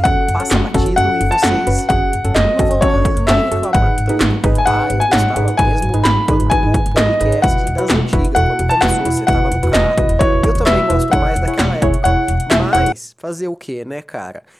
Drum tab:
HH |x-xxx-xxx-xxx-xx|x-xxx-xxx-xxx-xx|x-xxx-xxx-xxx-xx|x-xxx-xxx-xxx-xx|
CP |----x-------x---|----x-------x---|----x-------x---|----x-------x---|
SD |----o-------o---|----o-------o---|----o-------o---|----o-------o---|
BD |o-----o---------|o-----o-o-o-----|o-----o---------|o-----o-o-o-----|

HH |x-xxx-xxx-xxx-xx|x-xxx-xxx-xxx-xx|x-xxx-xxx-xxx-xx|
CP |----x-------x---|----x-------x---|----x-------x---|
SD |----o-------o---|----o-------o---|----o-------o---|
BD |o-----o---------|o-----o-o-o-----|o-----o---------|